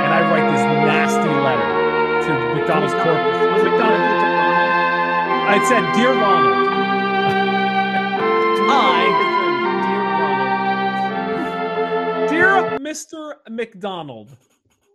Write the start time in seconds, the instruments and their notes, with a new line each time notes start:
Already playing: cello C#2, violin F4 F5, viola C#5
0.36 violin G#4, viola A#4
0.81 viola G#4, violin A#4
1.26 cello D#2, violin G#4 C#5, viola A#4
1.70 violin F#4
2.15 violin F4
2.59 cello F2, violin F4 F5, viola A4
3.51 violin A5
3.92 viola C5
5.29 cello E2, viola G4, violin G4 C6
6.22 violin D6
6.70 cello C2, violin G4 G5
8.19 cello D2, violin F4 C6, viola A4
8.69 violin E4, viola G4
9.17 viola F4, violin F4
9.65 cello C2, viola G4, violin G4 A#5
10.65 violin G5
11.13 cello F2, viola A4, violin A4 F5
12.16 violin E5
12.67 violin F5